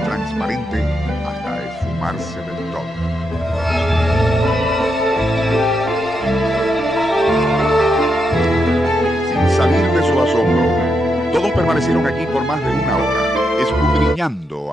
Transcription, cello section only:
0.02 0.38 A3 medium
0.39 0.73 G3 medium
0.73 1.07 F3 medium
1.07 1.44 G3 medium
1.44 1.80 F3 soft
1.82 3.71 E3 soft
3.71 4.04 G#4 medium
4.07 4.43 A4 medium
4.43 4.80 B4 medium
4.81 5.15 A4 medium
5.15 5.50 E4 medium
5.51 5.87 G4 medium
5.89 6.22 F4 medium
6.23 6.75 E4 medium
6.76 6.93 D4 medium
6.93 7.10 E4 medium
7.11 7.27 G4 medium
7.27 7.61 F4 medium
7.62 7.79 A4 medium
7.80 7.97 G4 medium
7.98 8.15 F4 medium
8.32 8.80 E4 medium
8.84 9.02 A4 medium
9.02 9.36 G#4 medium
9.36 9.71 G4 medium
9.71 9.89 E4 medium
9.90 10.08 F4 medium
10.08 10.26 D4 medium
10.26 10.43 E4 medium
10.43 10.79 F4 medium
10.80 12.28 E4 medium
12.27 12.62 G#4 medium
12.63 12.99 A4 medium
13.00 13.37 D5 loud
13.38 13.72 C5 medium
13.72 14.16 B4 medium

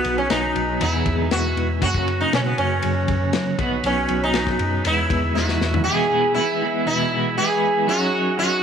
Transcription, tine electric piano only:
0.05 0.25 B1 medium
0.31 0.50 B1 medium
0.56 0.76 B1 medium
0.82 1.01 E2 medium
1.06 1.26 E2 medium
1.31 1.51 E2 medium
1.57 1.76 E2 medium
1.82 2.21 F#2 medium
2.33 2.52 B2 medium
2.58 2.78 F#2 medium
2.84 3.03 F#2 medium
3.09 3.28 F#2 medium
3.34 3.54 F#3 medium
3.59 3.78 B1 medium
3.84 4.04 B1 medium
4.09 4.29 B1 medium
4.35 4.54 B1 medium
4.60 4.80 F#2 medium
4.86 5.05 E2 medium
5.11 5.30 E2 medium
5.36 5.55 E2 medium
5.61 5.81 E2 medium

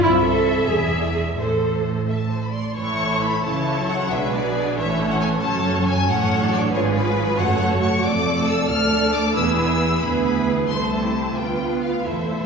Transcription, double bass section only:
0.04 0.66 C2 medium
0.69 1.38 E1 medium
1.38 2.54 A1 medium
2.77 3.40 A1 medium
3.44 4.09 C#2 medium
4.10 4.75 B1 medium
4.76 5.42 A1 medium
5.42 6.07 F#1 medium
6.08 6.74 A1 medium
6.73 7.37 G#1 medium
7.39 8.04 F#1 medium
8.04 8.69 F1 medium
8.70 9.36 D2 medium
9.36 10.00 E1 medium
10.02 10.68 D2 medium
10.67 11.35 C2 medium
11.35 12.03 D2 medium
12.05 12.45 E1 medium

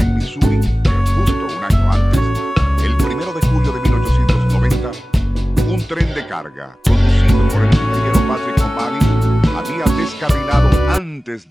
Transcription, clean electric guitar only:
0.43 0.59 C#4 medium
0.43 0.60 F#4 medium
0.43 0.60 A4 medium
1.28 1.45 C#4 medium
1.28 1.45 F#4 medium
1.28 1.46 A4 medium
2.13 2.31 C#4 medium
2.13 2.31 F#4 medium
2.13 2.31 A4 medium
2.35 2.49 C#4 soft
2.35 2.49 F#4 medium
2.35 2.48 A4 medium
2.78 muted clean electric guitar stroke soft
3.00 3.17 C#4 medium
3.00 3.17 F#4 medium
3.00 3.17 A4 medium
3.85 4.02 D4 medium
3.85 4.03 F#4 medium
3.85 4.03 B4 medium
4.71 4.88 D4 medium
4.71 4.89 F#4 medium
4.71 4.89 B4 medium
4.93 muted clean electric guitar stroke medium
5.35 muted clean electric guitar stroke soft
5.57 5.74 D4 medium
5.57 5.74 F#4 medium
5.57 5.75 B4 loud
7.29 7.46 A3 loud
7.29 7.47 C#4 medium
7.29 7.47 F#4 loud
8.15 8.32 A3 medium
8.15 8.32 C#4 medium
8.15 8.33 F#4 loud
9.01 9.18 A3 medium
9.01 9.18 C#4 medium
9.01 9.18 F#4 loud
9.22 9.36 A3 medium
9.22 9.36 C#4 medium
9.22 9.36 F#4 medium
9.65 muted clean electric guitar stroke soft
9.85 10.03 A3 medium
9.85 10.03 C#4 loud
9.85 10.04 F#4 medium
10.72 10.89 D4 medium
10.72 10.90 F#4 medium
10.72 10.90 B4 loud

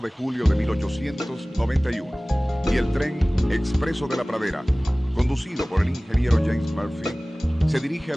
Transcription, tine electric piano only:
0.43 2.60 F3 medium
0.43 2.61 A#3 soft
0.43 2.62 D#4 medium
0.49 1.55 G#4 medium
0.49 1.56 C5 medium
1.93 2.11 D#5 soft
2.13 2.29 G#4 soft
2.13 2.28 F5 medium
2.30 2.48 C5 soft
2.30 2.48 G#5 medium
2.49 2.84 G#4 soft
2.49 2.83 F5 medium
2.64 3.34 F#3 medium
2.64 3.38 C4 medium
2.64 3.39 D#4 medium
2.64 3.39 F4 medium
2.68 3.40 A4 medium
3.35 6.25 F#3 medium
3.35 6.26 A#3 medium
3.39 3.46 C4 soft
3.39 6.28 F4 soft
3.43 6.31 D4 medium
3.43 6.30 G#4 medium
6.28 8.15 F3 medium
6.28 8.15 A#3 medium
6.32 8.15 D#4 medium
6.32 8.15 G#4 medium
6.32 8.15 C#5 medium

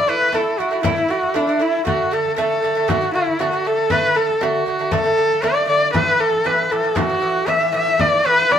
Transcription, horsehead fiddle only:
0.00 0.11 D5 medium
0.09 0.37 B4 medium
0.35 0.61 A4 medium
0.59 0.84 F#4 medium
0.84 1.12 E4 medium
1.10 1.37 F#4 medium
1.36 1.63 D4 medium
1.61 1.86 E4 medium
1.86 2.14 F#4 medium
2.13 2.37 A4 medium
2.38 2.90 A4 medium
2.89 3.14 F#4 medium
3.15 3.42 E4 medium
3.40 3.68 F#4 medium
3.67 3.93 A4 medium
3.91 4.18 B4 medium
4.16 4.44 A4 medium
4.43 4.93 F#4 medium
4.92 5.45 A4 loud
5.44 5.68 D5 medium
5.69 5.93 D5 medium
5.94 6.22 B4 medium
6.20 6.47 A4 medium
6.46 6.73 B4 medium
6.71 6.99 A4 medium
6.98 7.50 F#4 medium
7.49 7.74 E5 medium
7.76 8.02 E5 loud
8.00 8.27 D5 medium
8.26 8.53 B4 loud
8.52 8.59 D5 medium

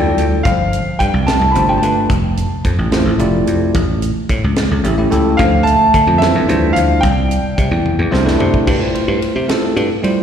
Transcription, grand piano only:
0.00 0.48 G5 loud
0.43 1.01 F5 medium
0.99 1.28 G5 medium
1.27 1.50 A5 medium
1.51 1.61 B5 medium
1.59 1.70 A5 medium
1.69 1.79 G5 medium
1.78 1.88 A5 medium
5.37 5.63 F5 medium
5.63 6.21 A5 loud
6.18 6.70 E5 medium
6.73 7.03 F5 medium
7.01 8.07 G5 medium

